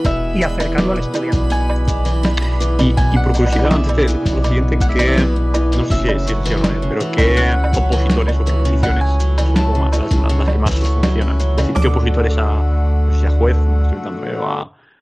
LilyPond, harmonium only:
\new Staff \with { instrumentName = "Harmonium" } { \time 4/4 \key d \lydian \tempo 4 = 82 << { <b gis'>1~ | <b gis'>1 | <a fis'>1~ | <a fis'>1 |
<d a fis'>1 | } \\ { e1~ | e1~ | e1~ | e1 |
r1 | } >> }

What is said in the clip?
y acercarlo al estudiante. Y, y por curiosidad, antes de, de pasar al siguiente, ¿qué, no sé si, si es así o no, ¿eh? pero qué opositores o qué posiciones son como las, las que más os funcionan? Es decir, ¿qué opositores a, no sé si a juez, bueno, estoy inventando, ¿eh? o, a,